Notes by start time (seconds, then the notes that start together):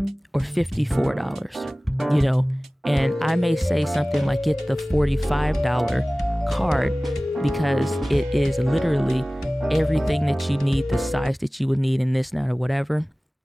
0.07 closed hi-hat
0.40 D3, closed hi-hat
0.60 F2
0.72 A2, closed hi-hat
0.90 C3 A#3 C4 D4 F4 A4, closed hi-hat
1.04 D3, closed hi-hat
1.36 closed hi-hat
1.54 A#3 C4 D4 D#4 G4, closed hi-hat
1.67 closed hi-hat
1.87 C3
1.99 D3 A#3 C4 D4 D#4 G4, closed hi-hat
2.20 C3, closed hi-hat
2.33 closed hi-hat
2.64 closed hi-hat
2.84 A#3 C4 D4 F4 C5
2.96 A#2 A#4, kick, ride
3.15 A4
3.19 B4
3.28 hi-hat pedal, ride
3.33 A#4
3.52 C5
3.61 F2, kick, ride
3.65 D5
3.82 C4 D4 F4 A4 F5, ride
3.94 D5, hi-hat pedal, ride
4.14 C#5, snare, ride
4.25 A1
4.48 C5
4.58 A4, hi-hat pedal, ride
4.79 ride
4.90 F1, kick
5.23 C4 C#4 F4 G4, hi-hat pedal, ride
5.54 D2 D5, kick, ride
5.75 C4 D4 F4 A4 F5
5.88 C#2 D#5, hi-hat pedal, ride
6.08 F5
6.19 A1, kick, ride
6.41 D5
6.51 C5, snare, hi-hat pedal, ride
6.71 A#1 B3 D#4 E4 A#4 B4, kick, ride
6.83 C#2
7.04 A#4, snare
7.16 E2 G#4, hi-hat pedal, ride
7.35 A#3 C#4 E4 G#4
7.48 F#2, kick, ride
7.68 A#3 C#4 E4 G#4
7.81 snare, hi-hat pedal
7.91 snare
8.01 A#1, snare
8.13 B1 B4, kick, crash
8.35 C#5
8.45 A#1, hi-hat pedal, ride
8.49 B4
8.66 A#3 C#4 D#4 F#4 C#5
8.78 F#1 D#5, kick, ride
8.97 A#3 C#4 D#4 F#4
9.10 hi-hat pedal, ride
9.42 C2 D5, kick, ride
9.60 A#3 D4 D#4 G4 D#5
9.74 D5, hi-hat pedal, ride
9.95 A3 C4 D#4 G4 D#5
10.07 F2 F5, kick, ride
10.28 A3 C4 D#4 G4
10.40 hi-hat pedal, ride
10.60 muted upright bass stroke, ride
10.72 A#1 A#4, kick, ride
10.91 A3 C4 D4 F4 B4, kick, ride
11.05 hi-hat pedal
11.25 A3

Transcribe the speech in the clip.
or $54, you know, and I may say something like get the $45 card because it is literally everything that you need, the size that you would need in this, now or whatever.